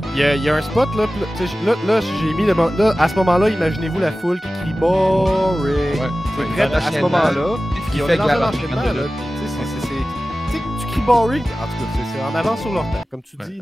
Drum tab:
HH |----------------|----------------|x-x-x-x-x-x-x-x-|x-x-x-x-x-x-x-x-|
SD |----------------|----------------|----o-------o--o|----oo------o---|
BD |----------------|----------------|o--o--o--o-----o|o-----o------o--|

HH |x-x-x-x-x-x-x-x-|
SD |----o-------o--o|
BD |o--o--o--o-----o|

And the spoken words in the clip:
il y a- il y a un spot là, là, là, j'ai mis le là, à ce moment-là, imaginez-vous la foule qui crie boring. Ouais. C'est Ouais, vrai fait à ce moment-là. Qu'est-ce qui fait est dans que un la- enchaînement la- là, puis tu sais, c'est- tu sais, tu cries boring. En tout cas, c'est en avance sur leur temps, comme tu dis.